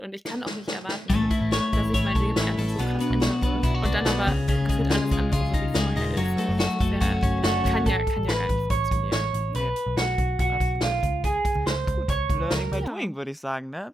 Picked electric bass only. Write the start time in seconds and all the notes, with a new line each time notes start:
1.10 A1
1.41 A1
1.73 A1
1.94 A1
2.15 B1
2.37 A1
2.58 A1
2.79 B1
3.10 B1
3.42 B1
3.63 B1
3.85 C#2
4.06 B1
4.27 C#2
4.80 C#2
5.12 C#2
5.32 C#2
5.54 C#2
5.75 C#2
5.96 D#1
6.17 F#1
6.49 F#1
6.80 F#1
7.01 F#1
7.23 G1
7.43 F#1
7.65 G1
7.86 A1
8.18 A1
8.28 A1
8.49 A1
8.70 A1
8.91 A1
9.13 A1
9.34 A1
9.55 B1
9.86 B1
9.97 B1
10.18 B1
10.39 B1
10.60 B1
10.82 B1
11.03 C#2
11.55 C#2
11.66 C#2
11.87 C#2
12.08 C#2
12.30 C#2
12.51 C#2
12.71 C#2